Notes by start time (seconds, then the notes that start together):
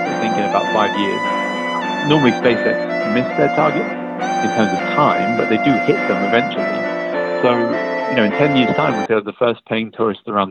0.05 G2 F3 B3 D4 G5
0.35 F3 B3 D4
0.52 A5
0.64 G2 F3 B3 D4
0.93 F3 B3 D4 B5
1.23 G2 F3 B3 D4
1.52 F3 B3 D4
1.81 G2 F3 B3 D4 A5
2.11 F3 B3 D4
2.28 G5
2.40 G2 F3 B3 D4 D5
2.70 F3 B3 D4
2.88 E5
2.99 G2 F3 B3 D4
3.29 F3 B3 D4 F5
3.58 G2 F3 B3 D4
3.88 F3 B3 D4
4.17 G2 F3 B3 D4
4.21 G5
4.47 F3 B3 D4
4.76 G2 F3 B3 D4 F5
5.06 F3 B3 D4
5.35 G2 F3 B3 D4
5.65 F3 B3 D4
5.95 G2 F3 B3 D4
6.24 F3 B3 D4
6.54 G2 F3 B3 D4 E5
6.83 F3 B3 D4
7.12 F3 C4 D4 A4 D5
7.41 C4 D4 A4
7.70 F3 C4 D4 A4 E5
7.99 C4 D4 A4
8.29 F3 C4 D4 A4 F5
8.58 C4 D4 A4
8.88 F3 C4 D4 A4 G5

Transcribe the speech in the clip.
They think in about five years. Uh, normally, SpaceX miss their targets in terms of time, but they do hit them eventually. So, you know, in 10 years' time, we could have the first paying tourists around